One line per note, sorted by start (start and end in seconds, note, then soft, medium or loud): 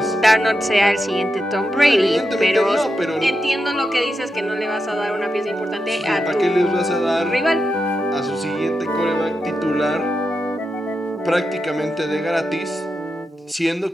0.00 0.20 F#2 medium
0.00 0.27 A3 soft
0.00 0.28 F#4 soft
0.00 0.26 D5 soft
0.00 0.24 G5 medium
0.23 0.75 F#2 medium
0.23 0.54 F#3 soft
0.23 0.55 D4 soft
0.23 0.80 F#5 medium
0.23 0.54 F#5 soft
0.53 0.81 A3 soft
0.53 0.81 F#4 soft
0.53 0.80 D5 soft
0.80 1.23 G2 medium
0.80 1.11 G3 soft
0.80 1.11 D4 soft
0.80 1.11 B4 soft
0.80 0.86 E5 medium
0.97 1.03 D5 medium
1.09 1.40 B3 soft
1.09 1.42 G4 soft
1.09 1.40 D5 soft
1.09 1.41 F#5 medium
1.38 1.90 G2 medium
1.38 1.69 G3 soft
1.38 1.70 D4 soft
1.38 1.69 B4 soft
1.38 1.99 G5 medium
1.68 1.95 B3 soft
1.68 1.96 G4 soft
1.68 1.96 D5 soft
1.95 2.49 A2 soft
1.95 2.26 C#4 soft
1.95 2.27 E4 soft
1.95 2.28 E5 soft
1.95 3.15 E5 medium
2.25 2.54 A3 soft
2.25 2.57 C#4 soft
2.25 2.59 C#5 soft
2.54 3.08 A2 soft
2.54 2.87 E4 soft
2.54 2.68 A4 soft
2.54 2.88 E5 soft
2.85 3.14 C#4 soft
2.85 2.99 G4 soft
2.85 3.16 C#5 soft
3.14 3.67 A2 soft
3.14 3.46 E4 soft
3.14 3.75 F#4 soft
3.14 3.48 E5 soft
3.14 3.21 F#5 medium
3.30 3.47 G5 soft
3.45 3.75 C#4 soft
3.45 3.77 C#5 soft
3.45 3.60 A5 soft
3.59 3.75 B5 soft
3.73 4.26 A2 soft
3.73 4.04 E4 soft
3.73 4.05 E4 soft
3.73 4.07 E5 soft
3.73 3.88 C#6 medium
3.89 4.05 D6 soft
4.03 4.32 C#4 soft
4.03 4.32 D4 soft
4.03 4.34 C#5 soft
4.03 4.18 C#6 soft
4.19 4.25 B5 soft
4.32 4.84 D3 soft
4.32 4.62 F#3 soft
4.32 4.65 D4 soft
4.32 4.66 F#5 soft
4.32 4.39 A5 medium
4.60 4.91 A3 soft
4.60 4.94 F#4 soft
4.60 4.89 G5 soft
4.64 4.94 D5 soft
4.89 5.41 D3 soft
4.89 5.20 F#3 soft
4.89 5.21 D4 soft
4.89 5.45 F#5 soft
4.89 5.20 F#5 soft
5.18 5.47 A3 soft
5.18 5.46 F#4 soft
5.18 5.46 D5 soft
5.46 5.97 D3 soft
5.46 5.77 F#3 soft
5.46 5.77 D4 soft
5.46 5.52 E5 medium
5.46 5.77 F#5 soft
5.73 6.05 A3 soft
5.73 6.05 F#4 soft
5.73 6.01 D5 medium
5.73 6.05 D5 soft
6.01 6.54 D3 medium
6.01 6.34 F#3 soft
6.01 6.32 D4 soft
6.01 6.32 E5 medium
6.01 6.33 F#5 soft
6.31 6.61 A3 soft
6.31 6.60 F#4 soft
6.31 6.59 D5 soft
6.31 6.62 F#5 medium
6.60 7.10 G2 medium
6.60 6.91 G3 soft
6.60 6.90 D4 soft
6.60 6.89 B4 soft
6.60 6.97 G5 medium
6.87 7.20 B3 soft
6.87 7.19 G4 soft
6.87 7.17 D5 soft
7.15 7.59 G2 medium
7.15 7.46 G3 soft
7.15 7.47 D4 soft
7.15 7.45 B4 soft
7.15 8.54 G5 medium
7.43 7.73 B3 soft
7.43 7.73 G4 soft
7.43 7.71 D5 soft
7.72 8.23 G2 medium
7.72 8.03 G3 soft
7.72 8.03 D4 soft
7.72 8.00 B4 soft
7.99 8.31 B3 soft
7.99 8.32 G4 soft
7.99 8.29 D5 soft
8.28 8.79 G2 medium
8.28 8.58 G3 soft
8.28 8.59 D4 medium
8.28 8.57 B4 soft
8.55 8.85 B3 soft
8.55 8.85 G4 soft
8.55 8.84 D5 soft
8.84 10.02 F#2 medium
8.84 9.38 A3 medium
8.84 9.27 D4 medium
8.84 9.25 D5 medium
8.84 9.16 B5 medium
9.15 9.41 A5 medium
9.41 10.01 A3 soft
9.41 9.99 D4 soft
9.41 9.98 D5 soft
9.41 9.48 F#5 medium
9.69 9.99 A5 medium
9.98 10.60 G2 soft
9.98 10.59 B3 soft
9.98 10.58 D4 soft
9.98 10.57 D5 soft
9.98 10.28 G5 medium
10.29 10.57 F#5 medium
10.58 11.18 A2 soft
10.58 11.19 A3 soft
10.58 11.17 C#4 soft
10.58 11.16 A4 soft
10.58 10.64 E5 medium
10.73 10.79 F#5 soft
10.86 10.93 E5 soft
11.17 13.24 D3 soft
11.17 11.60 F#3 soft
11.17 11.76 D4 soft
11.17 11.76 A4 soft
11.17 11.81 E5 soft
11.76 11.91 A3 soft
11.76 13.24 D4 soft
11.76 13.24 A4 soft
11.76 12.98 D5 soft
12.07 12.20 G3 soft
12.38 12.98 F#3 soft
12.97 13.27 E3 soft
13.27 13.52 D3 soft